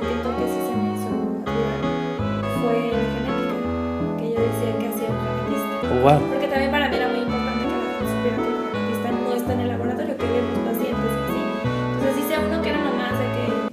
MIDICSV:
0, 0, Header, 1, 3, 480
1, 0, Start_track
1, 0, Tempo, 363416
1, 18, Time_signature, 4, 2, 24, 8
1, 18074, End_track
2, 0, Start_track
2, 0, Title_t, "Saxophone section"
2, 0, Program_c, 0, 65
2, 25, Note_on_c, 0, 58, 84
2, 27, Note_on_c, 0, 53, 85
2, 27, Note_on_c, 0, 61, 87
2, 27, Note_on_c, 0, 68, 93
2, 310, Note_off_c, 0, 58, 0
2, 315, Note_off_c, 0, 53, 0
2, 315, Note_off_c, 0, 61, 0
2, 315, Note_off_c, 0, 68, 0
2, 324, Note_on_c, 0, 51, 83
2, 326, Note_on_c, 0, 58, 76
2, 326, Note_on_c, 0, 66, 94
2, 329, Note_on_c, 0, 61, 85
2, 929, Note_off_c, 0, 58, 0
2, 930, Note_off_c, 0, 61, 0
2, 1713, Note_off_c, 0, 51, 0
2, 1714, Note_off_c, 0, 66, 0
2, 1934, Note_on_c, 0, 59, 86
2, 1937, Note_on_c, 0, 52, 81
2, 1938, Note_on_c, 0, 68, 94
2, 1940, Note_on_c, 0, 61, 81
2, 2380, Note_off_c, 0, 59, 0
2, 2382, Note_off_c, 0, 52, 0
2, 2383, Note_off_c, 0, 68, 0
2, 2384, Note_off_c, 0, 61, 0
2, 2416, Note_on_c, 0, 61, 81
2, 2418, Note_on_c, 0, 68, 95
2, 2419, Note_on_c, 0, 59, 77
2, 2421, Note_on_c, 0, 52, 81
2, 2861, Note_off_c, 0, 61, 0
2, 2862, Note_off_c, 0, 68, 0
2, 2863, Note_off_c, 0, 52, 0
2, 2863, Note_off_c, 0, 59, 0
2, 2886, Note_on_c, 0, 64, 86
2, 2889, Note_on_c, 0, 71, 95
2, 2891, Note_on_c, 0, 61, 84
2, 2892, Note_on_c, 0, 56, 83
2, 3191, Note_off_c, 0, 64, 0
2, 3205, Note_off_c, 0, 71, 0
2, 3206, Note_off_c, 0, 61, 0
2, 3206, Note_on_c, 0, 64, 79
2, 3206, Note_on_c, 0, 68, 79
2, 3207, Note_off_c, 0, 56, 0
2, 3211, Note_on_c, 0, 59, 80
2, 3214, Note_on_c, 0, 73, 94
2, 3806, Note_off_c, 0, 64, 0
2, 3806, Note_off_c, 0, 68, 0
2, 3809, Note_off_c, 0, 59, 0
2, 3811, Note_off_c, 0, 73, 0
2, 3856, Note_on_c, 0, 71, 99
2, 3857, Note_on_c, 0, 57, 80
2, 3858, Note_on_c, 0, 64, 77
2, 3859, Note_on_c, 0, 65, 80
2, 4300, Note_off_c, 0, 71, 0
2, 4301, Note_off_c, 0, 57, 0
2, 4301, Note_off_c, 0, 64, 0
2, 4301, Note_off_c, 0, 65, 0
2, 4333, Note_on_c, 0, 69, 77
2, 4335, Note_on_c, 0, 73, 88
2, 4336, Note_on_c, 0, 65, 72
2, 4338, Note_on_c, 0, 59, 76
2, 4624, Note_off_c, 0, 69, 0
2, 4625, Note_off_c, 0, 73, 0
2, 4626, Note_off_c, 0, 65, 0
2, 4627, Note_off_c, 0, 59, 0
2, 4635, Note_on_c, 0, 62, 66
2, 4637, Note_on_c, 0, 52, 65
2, 4642, Note_on_c, 0, 68, 75
2, 4643, Note_on_c, 0, 59, 64
2, 5599, Note_off_c, 0, 62, 0
2, 5600, Note_off_c, 0, 52, 0
2, 5602, Note_off_c, 0, 68, 0
2, 5603, Note_off_c, 0, 59, 0
2, 5761, Note_on_c, 0, 57, 70
2, 5763, Note_on_c, 0, 61, 75
2, 5764, Note_on_c, 0, 52, 73
2, 5764, Note_on_c, 0, 68, 80
2, 6506, Note_off_c, 0, 57, 0
2, 6507, Note_off_c, 0, 52, 0
2, 6507, Note_off_c, 0, 61, 0
2, 6507, Note_off_c, 0, 68, 0
2, 6564, Note_on_c, 0, 61, 66
2, 6565, Note_on_c, 0, 52, 68
2, 6567, Note_on_c, 0, 56, 69
2, 6567, Note_on_c, 0, 69, 70
2, 6729, Note_off_c, 0, 61, 0
2, 6730, Note_off_c, 0, 52, 0
2, 6731, Note_off_c, 0, 56, 0
2, 6731, Note_off_c, 0, 69, 0
2, 6742, Note_on_c, 0, 57, 80
2, 6742, Note_on_c, 0, 68, 78
2, 6743, Note_on_c, 0, 64, 80
2, 6746, Note_on_c, 0, 71, 90
2, 7202, Note_off_c, 0, 68, 0
2, 7203, Note_off_c, 0, 57, 0
2, 7204, Note_off_c, 0, 64, 0
2, 7217, Note_off_c, 0, 71, 0
2, 7218, Note_on_c, 0, 68, 77
2, 7219, Note_on_c, 0, 57, 80
2, 7220, Note_on_c, 0, 64, 80
2, 7223, Note_on_c, 0, 73, 89
2, 7693, Note_off_c, 0, 57, 0
2, 7693, Note_off_c, 0, 68, 0
2, 7694, Note_off_c, 0, 64, 0
2, 7696, Note_off_c, 0, 73, 0
2, 7706, Note_on_c, 0, 55, 76
2, 7707, Note_on_c, 0, 64, 85
2, 7707, Note_on_c, 0, 71, 95
2, 7709, Note_on_c, 0, 62, 84
2, 8144, Note_off_c, 0, 55, 0
2, 8144, Note_off_c, 0, 71, 0
2, 8145, Note_off_c, 0, 64, 0
2, 8146, Note_off_c, 0, 62, 0
2, 8170, Note_on_c, 0, 52, 73
2, 8170, Note_on_c, 0, 67, 85
2, 8172, Note_on_c, 0, 59, 70
2, 8173, Note_on_c, 0, 62, 70
2, 8616, Note_off_c, 0, 52, 0
2, 8616, Note_off_c, 0, 59, 0
2, 8617, Note_off_c, 0, 62, 0
2, 9076, Note_off_c, 0, 67, 0
2, 9142, Note_on_c, 0, 55, 83
2, 9143, Note_on_c, 0, 61, 82
2, 9143, Note_on_c, 0, 65, 83
2, 9146, Note_on_c, 0, 70, 95
2, 9582, Note_off_c, 0, 55, 0
2, 9583, Note_off_c, 0, 61, 0
2, 9583, Note_off_c, 0, 65, 0
2, 9584, Note_off_c, 0, 70, 0
2, 9627, Note_on_c, 0, 74, 106
2, 9628, Note_on_c, 0, 66, 96
2, 9630, Note_on_c, 0, 59, 92
2, 9633, Note_on_c, 0, 69, 89
2, 10078, Note_off_c, 0, 66, 0
2, 10081, Note_off_c, 0, 59, 0
2, 10081, Note_off_c, 0, 69, 0
2, 10094, Note_on_c, 0, 66, 86
2, 10097, Note_on_c, 0, 59, 82
2, 10097, Note_on_c, 0, 69, 85
2, 10098, Note_off_c, 0, 74, 0
2, 10100, Note_on_c, 0, 73, 98
2, 10567, Note_off_c, 0, 66, 0
2, 10573, Note_off_c, 0, 59, 0
2, 10573, Note_off_c, 0, 69, 0
2, 10574, Note_off_c, 0, 73, 0
2, 10578, Note_on_c, 0, 64, 81
2, 10581, Note_on_c, 0, 71, 100
2, 10582, Note_on_c, 0, 57, 82
2, 10583, Note_on_c, 0, 66, 85
2, 11054, Note_off_c, 0, 64, 0
2, 11055, Note_off_c, 0, 71, 0
2, 11056, Note_off_c, 0, 57, 0
2, 11056, Note_off_c, 0, 66, 0
2, 11074, Note_on_c, 0, 69, 91
2, 11076, Note_on_c, 0, 54, 80
2, 11078, Note_on_c, 0, 59, 72
2, 11078, Note_on_c, 0, 64, 73
2, 11509, Note_off_c, 0, 69, 0
2, 11510, Note_off_c, 0, 54, 0
2, 11511, Note_off_c, 0, 59, 0
2, 11511, Note_off_c, 0, 64, 0
2, 11545, Note_on_c, 0, 66, 83
2, 11546, Note_on_c, 0, 62, 84
2, 11547, Note_on_c, 0, 71, 96
2, 11549, Note_on_c, 0, 56, 82
2, 11985, Note_off_c, 0, 62, 0
2, 11985, Note_off_c, 0, 66, 0
2, 11986, Note_off_c, 0, 56, 0
2, 11986, Note_off_c, 0, 71, 0
2, 12035, Note_on_c, 0, 68, 80
2, 12038, Note_on_c, 0, 54, 71
2, 12038, Note_on_c, 0, 59, 73
2, 12040, Note_on_c, 0, 62, 73
2, 12337, Note_off_c, 0, 68, 0
2, 12338, Note_off_c, 0, 54, 0
2, 12339, Note_off_c, 0, 59, 0
2, 12339, Note_off_c, 0, 62, 0
2, 12357, Note_on_c, 0, 53, 59
2, 12358, Note_on_c, 0, 62, 61
2, 12359, Note_on_c, 0, 67, 68
2, 12360, Note_on_c, 0, 59, 62
2, 12821, Note_off_c, 0, 53, 0
2, 12822, Note_off_c, 0, 59, 0
2, 12822, Note_off_c, 0, 62, 0
2, 12822, Note_off_c, 0, 67, 0
2, 13467, Note_on_c, 0, 61, 80
2, 13468, Note_on_c, 0, 57, 79
2, 13469, Note_on_c, 0, 52, 76
2, 13471, Note_on_c, 0, 68, 91
2, 14202, Note_off_c, 0, 61, 0
2, 14203, Note_off_c, 0, 52, 0
2, 14203, Note_off_c, 0, 57, 0
2, 14204, Note_off_c, 0, 68, 0
2, 14253, Note_on_c, 0, 61, 72
2, 14254, Note_on_c, 0, 52, 71
2, 14254, Note_on_c, 0, 69, 80
2, 14256, Note_on_c, 0, 56, 71
2, 14416, Note_off_c, 0, 61, 0
2, 14417, Note_off_c, 0, 52, 0
2, 14417, Note_off_c, 0, 69, 0
2, 14418, Note_off_c, 0, 56, 0
2, 14423, Note_on_c, 0, 64, 87
2, 14424, Note_on_c, 0, 57, 82
2, 14427, Note_on_c, 0, 68, 86
2, 14429, Note_on_c, 0, 71, 103
2, 14891, Note_off_c, 0, 68, 0
2, 14895, Note_off_c, 0, 57, 0
2, 14899, Note_off_c, 0, 64, 0
2, 14902, Note_off_c, 0, 71, 0
2, 14907, Note_on_c, 0, 68, 87
2, 14909, Note_on_c, 0, 73, 99
2, 14911, Note_on_c, 0, 57, 87
2, 14913, Note_on_c, 0, 64, 87
2, 15365, Note_off_c, 0, 57, 0
2, 15381, Note_on_c, 0, 57, 92
2, 15381, Note_on_c, 0, 71, 99
2, 15382, Note_off_c, 0, 68, 0
2, 15383, Note_off_c, 0, 73, 0
2, 15383, Note_on_c, 0, 62, 88
2, 15385, Note_off_c, 0, 64, 0
2, 15387, Note_on_c, 0, 66, 85
2, 15826, Note_off_c, 0, 57, 0
2, 15826, Note_off_c, 0, 71, 0
2, 15827, Note_off_c, 0, 62, 0
2, 15829, Note_off_c, 0, 66, 0
2, 15862, Note_on_c, 0, 62, 75
2, 15864, Note_on_c, 0, 54, 76
2, 15867, Note_on_c, 0, 68, 88
2, 15868, Note_on_c, 0, 59, 78
2, 16603, Note_off_c, 0, 62, 0
2, 16604, Note_off_c, 0, 54, 0
2, 16605, Note_off_c, 0, 68, 0
2, 16606, Note_off_c, 0, 59, 0
2, 16665, Note_on_c, 0, 62, 69
2, 16669, Note_on_c, 0, 54, 71
2, 16670, Note_on_c, 0, 69, 80
2, 16671, Note_on_c, 0, 59, 71
2, 16814, Note_off_c, 0, 62, 0
2, 16823, Note_on_c, 0, 66, 80
2, 16827, Note_off_c, 0, 54, 0
2, 16828, Note_off_c, 0, 59, 0
2, 16828, Note_off_c, 0, 69, 0
2, 16828, Note_on_c, 0, 71, 94
2, 16829, Note_on_c, 0, 56, 81
2, 16830, Note_on_c, 0, 62, 79
2, 17303, Note_off_c, 0, 66, 0
2, 17305, Note_off_c, 0, 71, 0
2, 17306, Note_off_c, 0, 56, 0
2, 17306, Note_off_c, 0, 62, 0
2, 17334, Note_on_c, 0, 57, 92
2, 17335, Note_on_c, 0, 68, 93
2, 17335, Note_on_c, 0, 73, 99
2, 17340, Note_on_c, 0, 64, 90
2, 17789, Note_off_c, 0, 64, 0
2, 17789, Note_off_c, 0, 68, 0
2, 17791, Note_off_c, 0, 57, 0
2, 17800, Note_off_c, 0, 73, 0
2, 17805, Note_on_c, 0, 64, 77
2, 17805, Note_on_c, 0, 68, 76
2, 17805, Note_on_c, 0, 71, 86
2, 17807, Note_on_c, 0, 57, 79
2, 18074, Note_off_c, 0, 57, 0
2, 18074, Note_off_c, 0, 64, 0
2, 18074, Note_off_c, 0, 68, 0
2, 18074, Note_off_c, 0, 71, 0
2, 18074, End_track
3, 0, Start_track
3, 0, Title_t, "Grand piano"
3, 0, Program_c, 1, 0
3, 23, Note_on_c, 1, 39, 61
3, 436, Note_off_c, 1, 39, 0
3, 492, Note_on_c, 1, 54, 51
3, 502, Note_on_c, 1, 61, 45
3, 503, Note_on_c, 1, 63, 53
3, 825, Note_off_c, 1, 54, 0
3, 830, Note_off_c, 1, 61, 0
3, 831, Note_off_c, 1, 63, 0
3, 974, Note_on_c, 1, 44, 65
3, 1390, Note_off_c, 1, 44, 0
3, 1451, Note_on_c, 1, 54, 49
3, 1452, Note_on_c, 1, 56, 46
3, 1456, Note_on_c, 1, 57, 47
3, 1467, Note_on_c, 1, 60, 57
3, 1784, Note_off_c, 1, 54, 0
3, 1785, Note_off_c, 1, 56, 0
3, 1786, Note_off_c, 1, 57, 0
3, 1792, Note_off_c, 1, 60, 0
3, 1937, Note_on_c, 1, 37, 64
3, 2351, Note_off_c, 1, 37, 0
3, 2409, Note_on_c, 1, 52, 50
3, 2416, Note_on_c, 1, 59, 47
3, 2423, Note_on_c, 1, 61, 55
3, 2742, Note_off_c, 1, 52, 0
3, 2745, Note_off_c, 1, 59, 0
3, 2749, Note_off_c, 1, 61, 0
3, 2886, Note_on_c, 1, 32, 66
3, 3304, Note_off_c, 1, 32, 0
3, 3369, Note_on_c, 1, 52, 50
3, 3372, Note_on_c, 1, 59, 47
3, 3379, Note_on_c, 1, 61, 54
3, 3701, Note_off_c, 1, 52, 0
3, 3703, Note_off_c, 1, 59, 0
3, 3706, Note_off_c, 1, 61, 0
3, 3851, Note_on_c, 1, 37, 63
3, 4266, Note_off_c, 1, 37, 0
3, 4332, Note_on_c, 1, 53, 52
3, 4341, Note_on_c, 1, 57, 45
3, 4341, Note_on_c, 1, 59, 47
3, 4345, Note_on_c, 1, 61, 54
3, 4662, Note_off_c, 1, 53, 0
3, 4666, Note_off_c, 1, 57, 0
3, 4667, Note_off_c, 1, 59, 0
3, 4669, Note_off_c, 1, 61, 0
3, 4806, Note_on_c, 1, 40, 61
3, 5223, Note_off_c, 1, 40, 0
3, 5282, Note_on_c, 1, 52, 46
3, 5286, Note_on_c, 1, 56, 46
3, 5291, Note_on_c, 1, 62, 52
3, 5616, Note_off_c, 1, 52, 0
3, 5619, Note_off_c, 1, 56, 0
3, 5621, Note_off_c, 1, 62, 0
3, 5769, Note_on_c, 1, 33, 56
3, 6184, Note_off_c, 1, 33, 0
3, 6240, Note_on_c, 1, 56, 43
3, 6245, Note_on_c, 1, 57, 44
3, 6251, Note_on_c, 1, 61, 50
3, 6575, Note_off_c, 1, 56, 0
3, 6577, Note_off_c, 1, 57, 0
3, 6581, Note_off_c, 1, 61, 0
3, 6720, Note_on_c, 1, 28, 62
3, 7139, Note_off_c, 1, 28, 0
3, 7195, Note_on_c, 1, 56, 45
3, 7198, Note_on_c, 1, 57, 42
3, 7208, Note_on_c, 1, 61, 50
3, 7532, Note_off_c, 1, 56, 0
3, 7534, Note_off_c, 1, 57, 0
3, 7539, Note_off_c, 1, 61, 0
3, 7689, Note_on_c, 1, 40, 61
3, 8104, Note_off_c, 1, 40, 0
3, 8172, Note_on_c, 1, 55, 46
3, 8177, Note_on_c, 1, 62, 43
3, 8181, Note_on_c, 1, 64, 51
3, 8501, Note_off_c, 1, 55, 0
3, 8503, Note_off_c, 1, 62, 0
3, 8505, Note_off_c, 1, 64, 0
3, 8653, Note_on_c, 1, 39, 64
3, 9066, Note_off_c, 1, 39, 0
3, 9120, Note_on_c, 1, 55, 48
3, 9131, Note_on_c, 1, 61, 43
3, 9135, Note_on_c, 1, 63, 44
3, 9135, Note_on_c, 1, 65, 49
3, 9455, Note_off_c, 1, 55, 0
3, 9460, Note_off_c, 1, 61, 0
3, 9462, Note_off_c, 1, 63, 0
3, 9462, Note_off_c, 1, 65, 0
3, 9607, Note_on_c, 1, 38, 60
3, 10023, Note_off_c, 1, 38, 0
3, 10087, Note_on_c, 1, 59, 48
3, 10095, Note_on_c, 1, 62, 42
3, 10098, Note_on_c, 1, 66, 51
3, 10100, Note_on_c, 1, 64, 43
3, 10419, Note_off_c, 1, 59, 0
3, 10422, Note_off_c, 1, 62, 0
3, 10424, Note_off_c, 1, 66, 0
3, 10425, Note_off_c, 1, 64, 0
3, 10570, Note_on_c, 1, 33, 61
3, 10572, Note_on_c, 1, 45, 60
3, 10985, Note_off_c, 1, 33, 0
3, 10986, Note_off_c, 1, 45, 0
3, 11047, Note_on_c, 1, 59, 48
3, 11048, Note_on_c, 1, 62, 42
3, 11051, Note_on_c, 1, 64, 44
3, 11055, Note_on_c, 1, 66, 54
3, 11379, Note_off_c, 1, 59, 0
3, 11380, Note_off_c, 1, 62, 0
3, 11381, Note_off_c, 1, 64, 0
3, 11383, Note_off_c, 1, 66, 0
3, 11533, Note_on_c, 1, 44, 61
3, 11947, Note_off_c, 1, 44, 0
3, 12007, Note_on_c, 1, 56, 46
3, 12015, Note_on_c, 1, 59, 44
3, 12019, Note_on_c, 1, 66, 55
3, 12340, Note_off_c, 1, 56, 0
3, 12343, Note_off_c, 1, 59, 0
3, 12345, Note_off_c, 1, 66, 0
3, 12499, Note_on_c, 1, 43, 65
3, 12911, Note_off_c, 1, 43, 0
3, 12970, Note_on_c, 1, 55, 45
3, 12973, Note_on_c, 1, 57, 41
3, 12980, Note_on_c, 1, 59, 40
3, 12985, Note_on_c, 1, 65, 50
3, 13302, Note_off_c, 1, 55, 0
3, 13303, Note_off_c, 1, 57, 0
3, 13307, Note_off_c, 1, 59, 0
3, 13309, Note_off_c, 1, 65, 0
3, 13468, Note_on_c, 1, 42, 59
3, 13876, Note_off_c, 1, 42, 0
3, 13934, Note_on_c, 1, 54, 47
3, 13936, Note_on_c, 1, 56, 43
3, 13943, Note_on_c, 1, 57, 43
3, 13943, Note_on_c, 1, 59, 44
3, 13948, Note_on_c, 1, 64, 50
3, 14264, Note_off_c, 1, 54, 0
3, 14266, Note_off_c, 1, 56, 0
3, 14269, Note_off_c, 1, 57, 0
3, 14269, Note_off_c, 1, 59, 0
3, 14272, Note_off_c, 1, 64, 0
3, 14422, Note_on_c, 1, 37, 65
3, 14834, Note_off_c, 1, 37, 0
3, 14893, Note_on_c, 1, 56, 46
3, 14894, Note_on_c, 1, 54, 48
3, 14898, Note_on_c, 1, 59, 43
3, 14900, Note_on_c, 1, 57, 43
3, 14908, Note_on_c, 1, 64, 51
3, 15225, Note_off_c, 1, 56, 0
3, 15226, Note_off_c, 1, 54, 0
3, 15228, Note_off_c, 1, 59, 0
3, 15229, Note_off_c, 1, 57, 0
3, 15233, Note_off_c, 1, 64, 0
3, 15373, Note_on_c, 1, 47, 58
3, 15379, Note_on_c, 1, 35, 57
3, 15791, Note_off_c, 1, 47, 0
3, 15794, Note_off_c, 1, 35, 0
3, 15855, Note_on_c, 1, 57, 46
3, 15858, Note_on_c, 1, 59, 46
3, 15861, Note_on_c, 1, 62, 53
3, 16187, Note_off_c, 1, 57, 0
3, 16189, Note_off_c, 1, 59, 0
3, 16190, Note_off_c, 1, 62, 0
3, 16338, Note_on_c, 1, 40, 65
3, 16339, Note_on_c, 1, 56, 66
3, 16755, Note_off_c, 1, 40, 0
3, 16755, Note_off_c, 1, 56, 0
3, 16818, Note_on_c, 1, 54, 46
3, 16821, Note_on_c, 1, 56, 42
3, 16823, Note_on_c, 1, 61, 44
3, 16827, Note_on_c, 1, 62, 43
3, 16827, Note_on_c, 1, 64, 53
3, 17150, Note_off_c, 1, 54, 0
3, 17152, Note_off_c, 1, 56, 0
3, 17153, Note_off_c, 1, 61, 0
3, 17155, Note_off_c, 1, 62, 0
3, 17155, Note_off_c, 1, 64, 0
3, 17304, Note_on_c, 1, 33, 57
3, 17719, Note_off_c, 1, 33, 0
3, 17773, Note_on_c, 1, 56, 49
3, 17774, Note_on_c, 1, 57, 44
3, 17783, Note_on_c, 1, 61, 56
3, 18074, Note_off_c, 1, 56, 0
3, 18074, Note_off_c, 1, 57, 0
3, 18074, Note_off_c, 1, 61, 0
3, 18074, End_track
0, 0, End_of_file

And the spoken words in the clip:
TikTok que sí se me hizo como más viral fue de genética, que yo decía que hacía un genetista. Oh, wow. Porque también para mí era muy importante que la gente supiera que el genetista no está en el laboratorio, que vemos pacientes y así. Entonces hice uno que era nomás de que